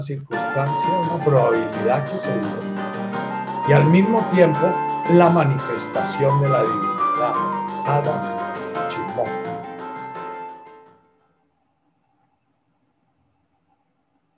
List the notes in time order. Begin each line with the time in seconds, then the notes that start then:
0.31 A#1 A#2 A3 D4 F4 A#4 D5 F5 A5, pandeiro, shaker, surdo
0.50 D5 F5 A5, pandeiro, shaker
0.66 A#5, muted cavaquinho stroke, pandeiro, shaker
0.83 F2 A3 D4 F4 D5 F5, pandeiro, shaker
1.03 A#1 F3, pandeiro, shaker, surdo
1.19 A3 D4 F4 D5 F5 G5 A5, pandeiro, shaker
1.35 A#4 D5 F5 A5, pandeiro, shaker, surdo
1.51 F2 D5 D#5 F5 A5, pandeiro, shaker
1.72 A#1 A#2 G3 D4 D#4 G4 D5 D#5, pandeiro, shaker, surdo
1.90 G4 D5 D#5, pandeiro, shaker
2.06 muted cavaquinho stroke, pandeiro
2.23 A#1 G3 D4 D#4 G4 D5 D#5, pandeiro, shaker
2.43 A#1 A#2 G4 D#5, pandeiro, shaker, surdo
2.60 G3 D4 D#4, pandeiro, shaker
2.76 D4 G4 D5 D#5, pandeiro
2.93 A#1 G3 A#3 D#4 G4 D5 D#5, pandeiro, shaker
3.12 C2 C3 D#4 A#4 C5 D#5 G5, pandeiro, shaker, surdo
3.31 A#4 C5 D#5 A5, pandeiro, shaker
3.47 A#5, muted cavaquinho stroke, pandeiro, shaker
3.63 G2 G3 A#3 D#4 A#4 C5 D#5, pandeiro, shaker
3.83 C2 G2, pandeiro, shaker, surdo
4.01 G3 A#3 D#4 A#4 C5 D#5 A5, pandeiro, shaker
4.17 D#4 A#4 C5 D#5 G5, pandeiro, surdo
4.33 C#2 A#4 C5 D#5 A5, pandeiro, shaker
4.53 D2 D3 C4 D4 F4 A4 C5 F5, pandeiro, shaker, surdo
4.71 A4 C5 F5, pandeiro, shaker
4.87 muted cavaquinho stroke, pandeiro, shaker
5.04 D2 C4 F4 A4 C5 F5, pandeiro, shaker
5.23 A1 A2 D4 A4 C5 F5, pandeiro, shaker, surdo
5.42 C4 F4 A4, pandeiro, shaker
5.57 D4 A4 C5 F5, pandeiro
5.74 A1 D4 F4 A4 B4 C5 F5, pandeiro, shaker
5.93 G1 G3 D4 G4 B4 F5 G5, pandeiro, shaker, surdo
6.12 G4 B4 F5 A5, pandeiro, shaker
6.28 B5, muted cavaquinho stroke, pandeiro, shaker
6.44 D2 D4 F4 G4 B4 F5 D#6, pandeiro, shaker
6.64 G1 D3, pandeiro, shaker, surdo
6.82 D4 F4 G4 B4 F5, pandeiro, shaker
6.97 D4 G4 B4 F5 D6, pandeiro
7.14 D2 G4 B4 F5, pandeiro, shaker
7.33 G1 G3 D#4 F4 A#4 C5 D#5 C6, pandeiro, shaker, surdo
7.52 A#4 C5 D#5 A#5, pandeiro, shaker
7.68 A5, muted cavaquinho stroke, pandeiro, shaker
7.85 G1 D#4 F4 A#4 C5 D#5, pandeiro, shaker
8.03 G2 G3 D#4 A#4 C5 D#5 F5, pandeiro, shaker, surdo
8.23 D#4 F4 A#4, pandeiro, shaker
8.38 D#4 A#4 C5 D#5, pandeiro, shaker
8.54 G1 C4 D#4 A4 A#4 C5 D#5, pandeiro, shaker
8.74 F1 F3 D#4 A4 C5 F5, pandeiro, shaker, surdo
8.92 A4 C5 F5 A5, pandeiro, shaker
9.08 G5, muted cavaquinho stroke, pandeiro, shaker
9.24 C2 C4 D#4 A4 C5 F5, pandeiro, shaker
9.44 F1 C3 F5, pandeiro, shaker, surdo
9.62 C4 D#4 A4 C5 F5 G5, pandeiro, shaker
9.78 D#4 A4 C5 F5 A5, pandeiro
9.95 C2 A4 C5 F5, pandeiro, shaker
10.14 F1 F3 C4 D#4 A4 C5 F5, pandeiro, shaker, surdo
10.33 A4 C5 F5, pandeiro, shaker
10.49 muted cavaquinho stroke, pandeiro, shaker
10.65 F1 C4 D#4 A4 C5 F5, pandeiro, shaker
10.85 G1 C3 D#4 A4 C5 F5, pandeiro, shaker, surdo
11.03 C4 D#4 A4, pandeiro, shaker
11.18 F1 D#4 A4 C5 F5, pandeiro, shaker
11.35 C4 D#4 A4 C5 F5, pandeiro, shaker